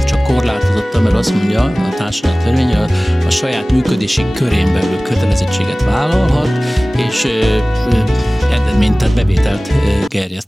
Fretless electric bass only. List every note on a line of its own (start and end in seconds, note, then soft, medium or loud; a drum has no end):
0.00 0.49 C#2 medium
0.63 0.76 F#2 medium
0.80 muted fretless electric bass stroke soft
0.96 1.09 F#2 medium
1.11 1.23 F#3 medium
1.27 1.53 F#3 medium
1.77 1.89 F#3 medium
2.09 muted fretless electric bass stroke soft
2.25 2.64 E2 medium
2.73 2.85 E3 medium
2.89 3.03 F#2 medium
3.07 3.32 E2 medium
3.70 muted fretless electric bass stroke soft
3.87 4.00 F#3 medium
4.03 muted fretless electric bass stroke soft
4.18 4.31 B1 medium
4.34 muted fretless electric bass stroke soft
4.50 4.76 D#2 medium
4.99 muted fretless electric bass stroke soft
5.15 5.67 F#2 medium
5.80 5.94 B1 medium
6.13 6.26 B1 medium
6.29 6.42 B2 medium
6.45 6.71 B2 medium
6.94 7.07 B2 medium
7.27 muted fretless electric bass stroke soft
7.42 7.82 A1 medium
7.92 8.04 G#2 medium
8.08 8.21 B1 medium
8.25 8.37 A1 medium
8.41 8.70 C#2 medium
8.73 9.02 B1 medium
9.05 9.34 A1 medium
9.37 9.51 A1 medium
9.70 9.96 C#2 medium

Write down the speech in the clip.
csak korlátozottan, mert azt mondja a társadalmi törvény, hogy a, a saját működési körén belül kötelezettséget vállalhat, és ö, ö, eredményt, tehát bevételt gerjeszt,